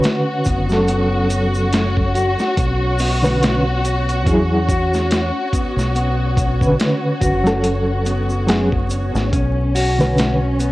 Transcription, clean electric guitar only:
0.00 0.42 F#4 loud
0.47 0.87 B3 medium
0.88 1.69 B3 medium
1.73 2.13 C#4 medium
2.15 2.57 F#4 medium
2.99 3.40 B3 medium
3.42 4.23 B3 medium
4.27 4.67 C#4 medium
4.69 5.50 F#4 medium
5.53 5.93 B3 medium
5.95 6.76 B3 medium
6.79 7.20 C#4 medium
7.21 7.64 F#4 loud
8.06 8.47 B3 medium
8.48 9.29 B3 medium
9.32 9.73 C#4 medium
9.75 10.56 F#4 loud
10.59 10.71 B3 medium

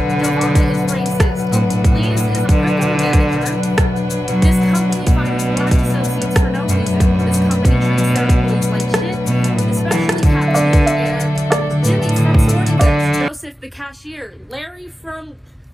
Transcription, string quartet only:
0.00 5.03 F#3 medium
0.00 10.19 D4 medium
0.00 5.03 B4 medium
5.07 10.19 A3 medium
5.07 10.19 B4 medium
10.23 13.28 F#3 medium
10.23 13.28 D4 medium
10.23 13.28 A4 medium

